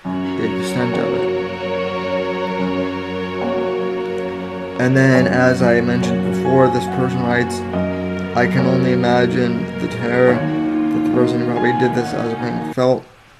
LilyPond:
<<
  \new Staff \with { instrumentName = "Violin section" } { \time 3/4 \key fis \major \tempo 4 = 71 <ais' cis''>2.~ | <ais' cis''>2~ <ais' cis''>8. r16 | r2. | r2. |
r2. | }
  \new Staff \with { instrumentName = "Grand piano" } { \time 3/4 \key fis \major r2. | r2. | cis''4. gis''8 fis''4 | dis''4 cis''2 |
cis''4. gis''8 fis''4 | }
  \new Staff \with { instrumentName = "Grand piano" } { \time 3/4 \key fis \major fis,4 <ais fis' cis''>2 | fis,4 <ais fis' cis''>2 | fis,4 <ais fis' cis''>2 | fis,4 <ais fis'>2 |
dis,4 <ais fis' dis''>2 | }
  \new Staff \with { instrumentName = "Harp" } { \time 3/4 \key fis \major r2. | r2. | fis,8 fis8 ais'8 cis'8 b8 cis'8 | fis,8 fis8 ais'8 cis'8 b8 cis'8 |
dis8 dis'8 fis'8 ais'8 gis'8 ais'8 | }
  \new Staff \with { instrumentName = "Viola section" } { \time 3/4 \key fis \major << { fis'2.~ | fis'2~ fis'8. r16 | fis'2 fis'4 | ais'2 ais'4 |
fis'8 eis'4. dis'4 | } \\ { fis2.~ | fis2~ fis8. r16 | ais4 cis'4 b8 ais8 | ais8 b8 cis'8 ais8 ais8 gis8 |
ais4 ais8 b8 cis'8 dis'8 | } >> }
  \new Staff \with { instrumentName = "Cello section" } { \clef bass \time 3/4 \key fis \major fis,2.~ | fis,2~ fis,8. r16 | fis,2.~ | fis,2. |
dis,2. | }
>>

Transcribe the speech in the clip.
the extent of it. And then as I mentioned before, this person writes I can only imagine the terror that the person who probably did this as a prank felt,